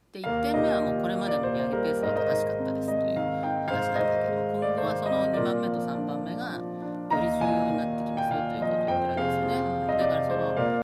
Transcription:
grand piano
0.24 D#2 A#4 F5
0.54 A#2 G4 A#4 D#5
0.85 D#3
1.28 D5
1.43 A#2 C5
1.73 G3 A#4
2.03 G#2 A#4 C5 D#5 F5
2.16 A#4 C5 D#5
2.31 D#3
2.59 C4
2.88 D#5
3.16 D#3 F5
3.43 D#4 G5
3.68 G#2 C5 F5
3.95 D#3 C5 D#5
4.27 G#3
4.62 D5
4.77 C5
4.82 D#3
5.06 D#5
5.10 C4
5.33 A#2 F4 A#4 D5
5.66 F3
5.94 D4
6.53 F3
6.82 D4
7.10 D#2 D#5 F5 A#5
7.40 A#2 D#5 F5 G#5
7.70 D#3
8.17 G5
8.29 A#2 F5
8.58 F3 D#5
8.87 F2 C5 G5
9.16 C3 G#4 C5 F5
9.43 F3
9.89 D#5
10.00 C3 D5
10.28 G#3 C5
10.56 A#2 A#4 D5 F5

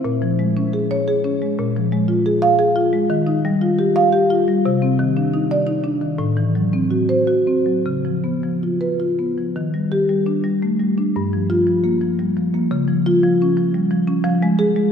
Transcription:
marimba
0.05 A#2
0.22 F3
0.39 G#3
0.57 C#4
0.73 G#4
0.91 C#5
1.08 G#4
1.24 C#4
1.42 G#3
1.59 A#2
1.76 F3
1.93 G#3
2.08 F4
2.26 G#4
2.42 F5
2.59 G#4
2.76 F4
2.93 G#3
3.10 D#3
3.27 D#4
3.45 G3
3.61 F4
3.79 G4
3.96 F5
4.12 G4
4.30 F4
4.48 G3
4.66 C3
4.82 C4
4.99 D#3
5.17 D4
5.34 D#4
5.51 D5
5.67 D#4
5.84 D4
6.01 D#3
6.18 A2
6.37 E3
6.55 F#3
6.73 C4
6.91 F#4
7.09 C5
7.27 F#4
7.47 C4
7.66 F#3
7.86 C#3
8.05 F3
8.24 B3
8.43 F3
8.63 F4
8.81 B4
9.00 F4
9.19 B3
9.38 F3
9.56 D#3
9.74 G3
9.92 G4
10.09 G3
10.26 D4
10.44 G3
10.63 A3
10.80 G3
10.98 D4
11.16 G2
11.33 F3
11.50 F4
11.67 F3
11.84 A#3
12.01 F3
12.19 G3
12.37 F3
12.54 A#3
12.71 C#3
12.88 F3
13.06 F4
13.23 F3
13.42 C#4
13.57 F3
13.74 G3
13.91 F3
14.07 C#4
14.24 F3
14.43 G#3
14.59 G#4
14.76 G#3

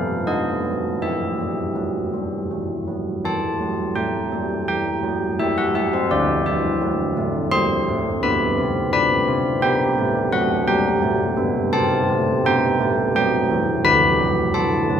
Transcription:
church bells
Already playing: F3 A4 F5
0.27 B3 A4 D#5
0.64 F#3
1.02 E3 G4 E5
1.39 G3
1.75 F#3
2.14 G3
2.51 E3
2.87 F#3
3.25 E3 G4 A5
3.61 F#3
3.96 A3 G5
4.32 G3
4.68 E3 G5
5.03 F#3
5.39 G3 G4 E5
5.58 F#5
5.74 F#3 E5
5.93 C5
6.11 D3 D5
6.46 E3 E5
6.82 F#3
7.17 A3
7.51 G3 G4 C6
7.88 A3
8.23 B3 B5
8.58 C4
8.93 D4 B5
9.28 C4
9.62 B3 G4 G5
9.98 A3
10.32 F#3 F#5
10.68 G3 G5
11.02 A3
11.37 B3
11.73 C4 G4 A5
12.09 A3
12.45 B3 G5
12.80 A3
13.16 F#3 G5
13.50 E3
13.85 D3 F#4 B5
14.20 F#3
14.54 E3 A5
14.90 F#3

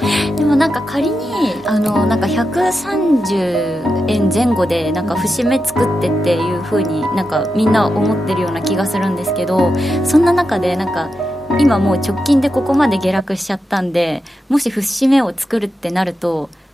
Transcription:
felt piano
Already playing: D#5
0.02 G#1 G#2 B5
0.37 D#4
0.70 B5
1.01 D#4
1.33 B5
1.65 D#5
1.94 F#1 F#2 A#5
2.28 D#4
2.61 A#5
2.92 D#4
3.23 A#5
3.54 D#5
3.84 F#1 F#2 A#5
4.20 D#4
4.51 A#5
4.84 D#4
5.15 A#5
5.46 D#5
5.76 G#1 G#2 B5
6.08 D#4
6.39 B5
6.73 D#4
7.03 B5
7.34 D#5
7.66 G#1 G#2 B5
7.99 D#4
8.30 B5
8.63 D#4
8.94 B5
9.27 D#5
9.58 F#1 F#2 A#5
9.89 D#4 F#4
10.23 A#5
10.54 F#4
10.87 A#5
11.19 D#5
11.50 F#1 F#2 A#5 D#6 A#6
11.57 C#7
11.84 D#4 F#4
12.17 A#5
12.53 F#4
12.85 A#5
13.17 D#5

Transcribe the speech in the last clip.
でもなんか仮にあのなんか130円前後でなんか節目作ってっていうふうになんかみんな思ってるような気がするんですけどそんな中でなんか 今もう直近でここまで下落しちゃったんでもし節目を作るってなると